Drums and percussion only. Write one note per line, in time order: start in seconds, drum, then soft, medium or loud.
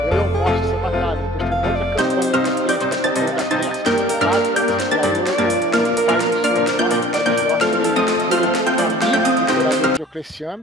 1.99 snare soft
1.99 closed hi-hat medium
2.10 closed hi-hat soft
2.22 open hi-hat loud
2.34 closed hi-hat soft
2.45 snare soft
2.45 closed hi-hat medium
2.57 closed hi-hat soft
2.69 open hi-hat medium
2.80 closed hi-hat soft
2.92 snare soft
2.92 closed hi-hat medium
3.04 closed hi-hat soft
3.16 open hi-hat loud
3.27 closed hi-hat soft
3.39 snare soft
3.39 closed hi-hat medium
3.51 closed hi-hat soft
3.63 open hi-hat medium
3.74 closed hi-hat soft
3.86 snare soft
3.86 closed hi-hat medium
3.98 closed hi-hat soft
4.09 open hi-hat loud
4.21 closed hi-hat soft
4.33 snare medium
4.33 closed hi-hat medium
4.45 closed hi-hat soft
4.56 open hi-hat medium
4.68 closed hi-hat soft
4.80 snare medium
4.80 closed hi-hat medium
4.91 closed hi-hat soft
5.03 open hi-hat loud
5.15 closed hi-hat soft
5.27 snare medium
5.27 closed hi-hat medium
5.38 closed hi-hat soft
5.50 open hi-hat medium
5.62 closed hi-hat soft
5.73 snare medium
5.73 closed hi-hat medium
5.85 closed hi-hat soft
5.97 open hi-hat loud
6.09 closed hi-hat soft
6.20 snare medium
6.20 closed hi-hat medium
6.32 closed hi-hat soft
6.44 open hi-hat medium
6.56 closed hi-hat soft
6.67 snare medium
6.67 closed hi-hat medium
6.79 closed hi-hat soft
6.91 open hi-hat loud
7.02 closed hi-hat soft
7.14 snare medium
7.14 closed hi-hat medium
7.26 closed hi-hat soft
7.38 open hi-hat medium
7.49 closed hi-hat soft
7.61 snare medium
7.61 closed hi-hat medium
7.73 closed hi-hat soft
7.84 open hi-hat loud
7.96 closed hi-hat soft
8.08 snare medium
8.08 closed hi-hat medium
8.20 closed hi-hat soft
8.31 open hi-hat medium
8.43 closed hi-hat soft
8.55 snare medium
8.55 closed hi-hat medium
8.66 closed hi-hat soft
8.78 open hi-hat loud
8.90 closed hi-hat soft
9.02 snare medium
9.02 closed hi-hat medium
9.13 closed hi-hat soft
9.25 open hi-hat medium
9.37 closed hi-hat soft
9.48 snare medium
9.48 closed hi-hat medium
9.60 closed hi-hat soft
9.72 snare medium
9.72 open hi-hat loud
9.84 closed hi-hat soft